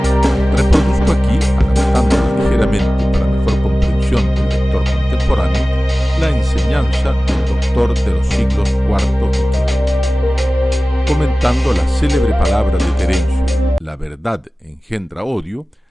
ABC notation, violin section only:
X:1
M:4/4
L:1/8
Q:"Swing 16ths" 1/4=87
K:Cm
V:1 name="Violin section"
[CGB]8 | [CBe]8- | [CBe]8 | [CG]8- |
[CG]8 |]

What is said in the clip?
Reproduzco aquí, adaptándola ligeramente para mejor comprensión del lector contemporáneo, la enseñanza del doctor de los siglos IV y V. Comentando la célebre palabra de Terencio, la verdad engendra odio,